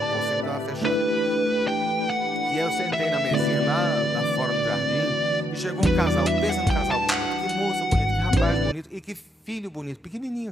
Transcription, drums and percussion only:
5.83 kick loud
5.83 closed hi-hat medium
6.26 closed hi-hat medium
6.67 kick medium
6.67 closed hi-hat soft
7.09 clap loud
7.09 closed hi-hat medium
7.49 closed hi-hat soft
7.91 kick loud
7.91 closed hi-hat medium
8.33 kick loud
8.33 closed hi-hat medium

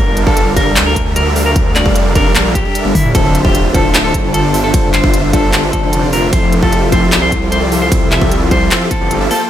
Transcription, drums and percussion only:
0.17 closed hi-hat medium
0.27 kick loud
0.37 closed hi-hat medium
0.56 kick loud
0.56 closed hi-hat medium
0.76 clap loud
0.76 closed hi-hat medium
0.96 kick medium
0.96 closed hi-hat medium
1.16 closed hi-hat medium
1.36 open hi-hat loud
1.56 kick loud
1.56 closed hi-hat medium
1.76 clap medium
1.76 closed hi-hat medium
1.86 kick loud
1.96 closed hi-hat medium
2.15 kick loud
2.15 closed hi-hat medium
2.35 clap loud
2.35 closed hi-hat medium
2.55 kick medium
2.55 closed hi-hat medium
2.75 closed hi-hat medium
2.85 high tom medium
2.95 kick medium
2.95 open hi-hat medium
2.95 mid tom medium
3.05 mid tom medium
3.15 kick loud
3.15 closed hi-hat medium
3.15 ride soft
3.35 closed hi-hat medium
3.45 kick loud
3.55 closed hi-hat medium
3.74 kick loud
3.74 closed hi-hat medium
3.95 clap loud
3.95 closed hi-hat medium
3.95 ride soft
4.14 kick medium
4.14 closed hi-hat medium
4.34 closed hi-hat medium
4.54 open hi-hat medium
4.74 kick loud
4.74 closed hi-hat medium
4.74 ride soft
4.94 clap medium
4.94 closed hi-hat medium
5.04 kick loud
5.14 closed hi-hat medium
5.33 kick loud
5.33 closed hi-hat medium
5.53 clap loud
5.53 closed hi-hat medium
5.53 ride soft
5.73 kick medium
5.73 closed hi-hat medium
5.93 closed hi-hat medium
6.13 open hi-hat medium
6.33 kick loud
6.33 closed hi-hat medium
6.33 ride soft
6.53 closed hi-hat medium
6.63 kick loud
6.72 closed hi-hat medium
6.92 kick loud
6.92 closed hi-hat medium
7.12 clap loud
7.12 closed hi-hat medium
7.12 ride soft
7.32 kick medium
7.32 closed hi-hat medium
7.52 closed hi-hat medium
7.72 open hi-hat medium
7.92 kick loud
7.92 closed hi-hat medium
7.92 ride soft
8.12 clap medium
8.12 closed hi-hat medium
8.21 kick loud
8.31 closed hi-hat medium
8.51 kick loud
8.51 closed hi-hat medium
8.71 clap loud
8.71 closed hi-hat medium
8.71 ride soft
8.91 kick medium
8.91 closed hi-hat medium
9.11 closed hi-hat medium
9.31 open hi-hat medium

